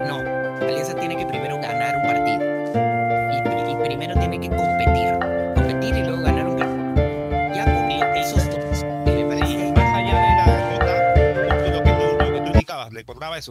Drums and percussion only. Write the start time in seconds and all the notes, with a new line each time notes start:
4.15 bombo low
4.51 bombo low
4.87 bombo low
5.21 bombo rim
5.56 bombo low
5.91 bombo low
6.27 bombo low
6.61 bombo rim
6.96 bombo low
7.31 bombo low
7.66 bombo low
8.02 bombo rim
8.36 bombo low
8.71 bombo low
9.06 bombo low
9.41 bombo rim, bombo low
9.76 bombo low
10.11 bombo low
10.29 bombo low
10.46 bombo low
10.81 bombo rim, bombo low
11.15 bombo low
11.51 bombo rim, bombo low
11.67 bombo low
11.85 bombo low
12.20 bombo rim, bombo low
12.54 bombo low